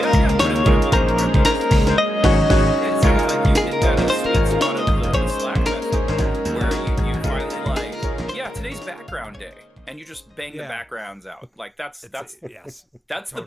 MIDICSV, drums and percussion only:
0, 0, Header, 1, 2, 480
1, 0, Start_track
1, 0, Tempo, 526316
1, 843, Time_signature, 4, 2, 24, 8
1, 11953, End_track
2, 0, Start_track
2, 0, Title_t, "Drums"
2, 26, Note_on_c, 9, 42, 52
2, 117, Note_off_c, 9, 42, 0
2, 120, Note_on_c, 9, 54, 68
2, 123, Note_on_c, 9, 36, 100
2, 123, Note_on_c, 9, 42, 65
2, 211, Note_off_c, 9, 54, 0
2, 214, Note_off_c, 9, 36, 0
2, 214, Note_off_c, 9, 42, 0
2, 266, Note_on_c, 9, 42, 60
2, 357, Note_off_c, 9, 42, 0
2, 359, Note_on_c, 9, 42, 71
2, 360, Note_on_c, 9, 38, 101
2, 362, Note_on_c, 9, 54, 90
2, 450, Note_off_c, 9, 42, 0
2, 451, Note_off_c, 9, 38, 0
2, 454, Note_off_c, 9, 54, 0
2, 508, Note_on_c, 9, 42, 49
2, 599, Note_off_c, 9, 42, 0
2, 601, Note_on_c, 9, 42, 76
2, 602, Note_on_c, 9, 36, 107
2, 692, Note_off_c, 9, 42, 0
2, 693, Note_off_c, 9, 36, 0
2, 749, Note_on_c, 9, 42, 56
2, 840, Note_off_c, 9, 42, 0
2, 841, Note_on_c, 9, 42, 80
2, 841, Note_on_c, 9, 54, 69
2, 842, Note_on_c, 9, 36, 107
2, 932, Note_off_c, 9, 54, 0
2, 933, Note_off_c, 9, 36, 0
2, 933, Note_off_c, 9, 42, 0
2, 990, Note_on_c, 9, 42, 57
2, 1080, Note_on_c, 9, 54, 86
2, 1081, Note_off_c, 9, 42, 0
2, 1081, Note_on_c, 9, 42, 80
2, 1171, Note_off_c, 9, 54, 0
2, 1173, Note_off_c, 9, 42, 0
2, 1224, Note_on_c, 9, 36, 96
2, 1226, Note_on_c, 9, 42, 49
2, 1316, Note_off_c, 9, 36, 0
2, 1317, Note_off_c, 9, 42, 0
2, 1320, Note_on_c, 9, 54, 100
2, 1322, Note_on_c, 9, 38, 124
2, 1322, Note_on_c, 9, 42, 67
2, 1411, Note_off_c, 9, 54, 0
2, 1413, Note_off_c, 9, 38, 0
2, 1414, Note_off_c, 9, 42, 0
2, 1469, Note_on_c, 9, 42, 60
2, 1559, Note_on_c, 9, 54, 70
2, 1561, Note_off_c, 9, 42, 0
2, 1561, Note_on_c, 9, 36, 93
2, 1562, Note_on_c, 9, 46, 80
2, 1650, Note_off_c, 9, 54, 0
2, 1652, Note_off_c, 9, 36, 0
2, 1653, Note_off_c, 9, 46, 0
2, 1705, Note_on_c, 9, 38, 61
2, 1705, Note_on_c, 9, 42, 52
2, 1796, Note_off_c, 9, 38, 0
2, 1796, Note_off_c, 9, 42, 0
2, 2041, Note_on_c, 9, 36, 113
2, 2041, Note_on_c, 9, 38, 108
2, 2041, Note_on_c, 9, 49, 85
2, 2133, Note_off_c, 9, 36, 0
2, 2133, Note_off_c, 9, 38, 0
2, 2133, Note_off_c, 9, 49, 0
2, 2282, Note_on_c, 9, 36, 108
2, 2282, Note_on_c, 9, 38, 107
2, 2282, Note_on_c, 9, 49, 86
2, 2373, Note_off_c, 9, 36, 0
2, 2373, Note_off_c, 9, 38, 0
2, 2373, Note_off_c, 9, 49, 0
2, 2760, Note_on_c, 9, 42, 80
2, 2760, Note_on_c, 9, 54, 65
2, 2762, Note_on_c, 9, 36, 106
2, 2851, Note_off_c, 9, 54, 0
2, 2852, Note_off_c, 9, 42, 0
2, 2853, Note_off_c, 9, 36, 0
2, 2909, Note_on_c, 9, 42, 61
2, 2999, Note_on_c, 9, 54, 82
2, 3000, Note_off_c, 9, 42, 0
2, 3000, Note_on_c, 9, 42, 80
2, 3090, Note_off_c, 9, 54, 0
2, 3091, Note_off_c, 9, 42, 0
2, 3145, Note_on_c, 9, 36, 93
2, 3146, Note_on_c, 9, 42, 53
2, 3236, Note_off_c, 9, 36, 0
2, 3238, Note_off_c, 9, 42, 0
2, 3238, Note_on_c, 9, 54, 106
2, 3241, Note_on_c, 9, 38, 127
2, 3241, Note_on_c, 9, 42, 65
2, 3330, Note_off_c, 9, 54, 0
2, 3332, Note_off_c, 9, 38, 0
2, 3332, Note_off_c, 9, 42, 0
2, 3388, Note_on_c, 9, 42, 60
2, 3479, Note_off_c, 9, 42, 0
2, 3481, Note_on_c, 9, 54, 68
2, 3482, Note_on_c, 9, 36, 90
2, 3484, Note_on_c, 9, 42, 85
2, 3572, Note_off_c, 9, 54, 0
2, 3573, Note_off_c, 9, 36, 0
2, 3575, Note_off_c, 9, 42, 0
2, 3624, Note_on_c, 9, 42, 49
2, 3625, Note_on_c, 9, 38, 64
2, 3715, Note_off_c, 9, 42, 0
2, 3716, Note_off_c, 9, 38, 0
2, 3720, Note_on_c, 9, 38, 66
2, 3720, Note_on_c, 9, 42, 70
2, 3720, Note_on_c, 9, 54, 66
2, 3811, Note_off_c, 9, 38, 0
2, 3812, Note_off_c, 9, 42, 0
2, 3812, Note_off_c, 9, 54, 0
2, 3868, Note_on_c, 9, 42, 45
2, 3960, Note_off_c, 9, 42, 0
2, 3963, Note_on_c, 9, 54, 66
2, 3964, Note_on_c, 9, 36, 87
2, 3965, Note_on_c, 9, 42, 59
2, 4054, Note_off_c, 9, 54, 0
2, 4056, Note_off_c, 9, 36, 0
2, 4056, Note_off_c, 9, 42, 0
2, 4112, Note_on_c, 9, 42, 62
2, 4203, Note_off_c, 9, 42, 0
2, 4204, Note_on_c, 9, 42, 71
2, 4205, Note_on_c, 9, 38, 102
2, 4207, Note_on_c, 9, 54, 92
2, 4295, Note_off_c, 9, 42, 0
2, 4296, Note_off_c, 9, 38, 0
2, 4298, Note_off_c, 9, 54, 0
2, 4349, Note_on_c, 9, 42, 46
2, 4441, Note_off_c, 9, 42, 0
2, 4444, Note_on_c, 9, 36, 92
2, 4444, Note_on_c, 9, 42, 76
2, 4535, Note_off_c, 9, 36, 0
2, 4535, Note_off_c, 9, 42, 0
2, 4592, Note_on_c, 9, 42, 55
2, 4683, Note_off_c, 9, 42, 0
2, 4683, Note_on_c, 9, 42, 88
2, 4683, Note_on_c, 9, 54, 64
2, 4684, Note_on_c, 9, 36, 107
2, 4774, Note_off_c, 9, 54, 0
2, 4775, Note_off_c, 9, 36, 0
2, 4775, Note_off_c, 9, 42, 0
2, 4830, Note_on_c, 9, 42, 61
2, 4921, Note_off_c, 9, 42, 0
2, 4921, Note_on_c, 9, 54, 82
2, 4922, Note_on_c, 9, 42, 79
2, 5012, Note_off_c, 9, 54, 0
2, 5013, Note_off_c, 9, 42, 0
2, 5066, Note_on_c, 9, 36, 92
2, 5068, Note_on_c, 9, 42, 51
2, 5157, Note_off_c, 9, 36, 0
2, 5159, Note_off_c, 9, 42, 0
2, 5160, Note_on_c, 9, 54, 97
2, 5162, Note_on_c, 9, 38, 121
2, 5163, Note_on_c, 9, 42, 64
2, 5251, Note_off_c, 9, 54, 0
2, 5253, Note_off_c, 9, 38, 0
2, 5254, Note_off_c, 9, 42, 0
2, 5309, Note_on_c, 9, 42, 56
2, 5401, Note_off_c, 9, 42, 0
2, 5402, Note_on_c, 9, 54, 69
2, 5404, Note_on_c, 9, 36, 92
2, 5406, Note_on_c, 9, 42, 80
2, 5494, Note_off_c, 9, 54, 0
2, 5495, Note_off_c, 9, 36, 0
2, 5497, Note_off_c, 9, 42, 0
2, 5547, Note_on_c, 9, 42, 49
2, 5548, Note_on_c, 9, 38, 65
2, 5639, Note_off_c, 9, 38, 0
2, 5639, Note_off_c, 9, 42, 0
2, 5641, Note_on_c, 9, 38, 62
2, 5641, Note_on_c, 9, 42, 68
2, 5641, Note_on_c, 9, 54, 75
2, 5645, Note_on_c, 9, 36, 86
2, 5732, Note_off_c, 9, 38, 0
2, 5732, Note_off_c, 9, 42, 0
2, 5732, Note_off_c, 9, 54, 0
2, 5736, Note_off_c, 9, 36, 0
2, 5787, Note_on_c, 9, 42, 51
2, 5879, Note_off_c, 9, 42, 0
2, 5884, Note_on_c, 9, 54, 66
2, 5887, Note_on_c, 9, 42, 67
2, 5976, Note_off_c, 9, 54, 0
2, 5978, Note_off_c, 9, 42, 0
2, 6028, Note_on_c, 9, 42, 56
2, 6030, Note_on_c, 9, 36, 92
2, 6119, Note_off_c, 9, 42, 0
2, 6120, Note_on_c, 9, 42, 72
2, 6121, Note_on_c, 9, 38, 109
2, 6122, Note_off_c, 9, 36, 0
2, 6124, Note_on_c, 9, 54, 86
2, 6212, Note_off_c, 9, 42, 0
2, 6213, Note_off_c, 9, 38, 0
2, 6215, Note_off_c, 9, 54, 0
2, 6267, Note_on_c, 9, 36, 97
2, 6269, Note_on_c, 9, 42, 48
2, 6359, Note_off_c, 9, 36, 0
2, 6360, Note_off_c, 9, 42, 0
2, 6361, Note_on_c, 9, 42, 75
2, 6363, Note_on_c, 9, 36, 95
2, 6452, Note_off_c, 9, 42, 0
2, 6455, Note_off_c, 9, 36, 0
2, 6510, Note_on_c, 9, 42, 53
2, 6601, Note_off_c, 9, 42, 0
2, 6601, Note_on_c, 9, 54, 67
2, 6602, Note_on_c, 9, 42, 83
2, 6603, Note_on_c, 9, 36, 109
2, 6692, Note_off_c, 9, 54, 0
2, 6693, Note_off_c, 9, 42, 0
2, 6694, Note_off_c, 9, 36, 0
2, 6750, Note_on_c, 9, 42, 60
2, 6841, Note_off_c, 9, 42, 0
2, 6842, Note_on_c, 9, 54, 84
2, 6844, Note_on_c, 9, 42, 80
2, 6933, Note_off_c, 9, 54, 0
2, 6935, Note_off_c, 9, 42, 0
2, 6986, Note_on_c, 9, 36, 89
2, 6987, Note_on_c, 9, 42, 53
2, 7077, Note_off_c, 9, 36, 0
2, 7078, Note_off_c, 9, 42, 0
2, 7079, Note_on_c, 9, 54, 104
2, 7081, Note_on_c, 9, 38, 119
2, 7081, Note_on_c, 9, 42, 62
2, 7170, Note_off_c, 9, 54, 0
2, 7172, Note_off_c, 9, 38, 0
2, 7173, Note_off_c, 9, 42, 0
2, 7226, Note_on_c, 9, 42, 60
2, 7317, Note_off_c, 9, 42, 0
2, 7318, Note_on_c, 9, 54, 67
2, 7322, Note_on_c, 9, 36, 91
2, 7322, Note_on_c, 9, 42, 78
2, 7410, Note_off_c, 9, 54, 0
2, 7413, Note_off_c, 9, 36, 0
2, 7413, Note_off_c, 9, 42, 0
2, 7463, Note_on_c, 9, 38, 66
2, 7463, Note_on_c, 9, 42, 48
2, 7554, Note_off_c, 9, 38, 0
2, 7554, Note_off_c, 9, 42, 0
2, 7560, Note_on_c, 9, 38, 62
2, 7560, Note_on_c, 9, 42, 67
2, 7560, Note_on_c, 9, 54, 77
2, 7651, Note_off_c, 9, 38, 0
2, 7651, Note_off_c, 9, 42, 0
2, 7651, Note_off_c, 9, 54, 0
2, 7708, Note_on_c, 9, 42, 46
2, 7799, Note_off_c, 9, 42, 0
2, 7803, Note_on_c, 9, 54, 68
2, 7804, Note_on_c, 9, 36, 91
2, 7805, Note_on_c, 9, 42, 66
2, 7894, Note_off_c, 9, 54, 0
2, 7895, Note_off_c, 9, 36, 0
2, 7896, Note_off_c, 9, 42, 0
2, 7949, Note_on_c, 9, 42, 62
2, 8040, Note_off_c, 9, 42, 0
2, 8040, Note_on_c, 9, 42, 73
2, 8041, Note_on_c, 9, 38, 100
2, 8043, Note_on_c, 9, 54, 83
2, 8131, Note_off_c, 9, 42, 0
2, 8132, Note_off_c, 9, 38, 0
2, 8135, Note_off_c, 9, 54, 0
2, 8187, Note_on_c, 9, 42, 47
2, 8278, Note_off_c, 9, 42, 0
2, 8281, Note_on_c, 9, 42, 74
2, 8283, Note_on_c, 9, 36, 95
2, 8372, Note_off_c, 9, 42, 0
2, 8374, Note_off_c, 9, 36, 0
2, 8430, Note_on_c, 9, 42, 53
2, 8521, Note_off_c, 9, 42, 0
2, 8522, Note_on_c, 9, 36, 106
2, 8523, Note_on_c, 9, 42, 78
2, 8614, Note_off_c, 9, 36, 0
2, 8614, Note_off_c, 9, 42, 0
2, 8672, Note_on_c, 9, 42, 60
2, 8763, Note_off_c, 9, 42, 0
2, 8763, Note_on_c, 9, 42, 78
2, 8854, Note_off_c, 9, 42, 0
2, 8905, Note_on_c, 9, 36, 91
2, 8908, Note_on_c, 9, 42, 51
2, 8997, Note_off_c, 9, 36, 0
2, 9000, Note_off_c, 9, 42, 0
2, 9001, Note_on_c, 9, 38, 118
2, 9001, Note_on_c, 9, 42, 57
2, 9092, Note_off_c, 9, 38, 0
2, 9093, Note_off_c, 9, 42, 0
2, 9151, Note_on_c, 9, 42, 55
2, 9241, Note_on_c, 9, 36, 91
2, 9242, Note_off_c, 9, 42, 0
2, 9244, Note_on_c, 9, 46, 82
2, 9332, Note_off_c, 9, 36, 0
2, 9335, Note_off_c, 9, 46, 0
2, 9384, Note_on_c, 9, 38, 61
2, 9384, Note_on_c, 9, 42, 49
2, 9475, Note_off_c, 9, 38, 0
2, 9475, Note_off_c, 9, 42, 0
2, 9482, Note_on_c, 9, 38, 59
2, 9482, Note_on_c, 9, 42, 66
2, 9484, Note_on_c, 9, 36, 89
2, 9573, Note_off_c, 9, 38, 0
2, 9573, Note_off_c, 9, 42, 0
2, 9575, Note_off_c, 9, 36, 0
2, 9630, Note_on_c, 9, 42, 47
2, 9721, Note_off_c, 9, 42, 0
2, 9725, Note_on_c, 9, 42, 62
2, 9817, Note_off_c, 9, 42, 0
2, 9870, Note_on_c, 9, 36, 95
2, 9870, Note_on_c, 9, 42, 57
2, 9961, Note_off_c, 9, 42, 0
2, 9962, Note_off_c, 9, 36, 0
2, 9962, Note_on_c, 9, 42, 68
2, 9963, Note_on_c, 9, 38, 102
2, 10054, Note_off_c, 9, 42, 0
2, 10055, Note_off_c, 9, 38, 0
2, 10108, Note_on_c, 9, 36, 94
2, 10110, Note_on_c, 9, 42, 47
2, 10199, Note_off_c, 9, 36, 0
2, 10202, Note_off_c, 9, 42, 0
2, 10204, Note_on_c, 9, 36, 98
2, 10206, Note_on_c, 9, 46, 72
2, 10295, Note_off_c, 9, 36, 0
2, 10298, Note_off_c, 9, 46, 0
2, 10354, Note_on_c, 9, 42, 54
2, 10445, Note_off_c, 9, 42, 0
2, 11953, End_track
0, 0, End_of_file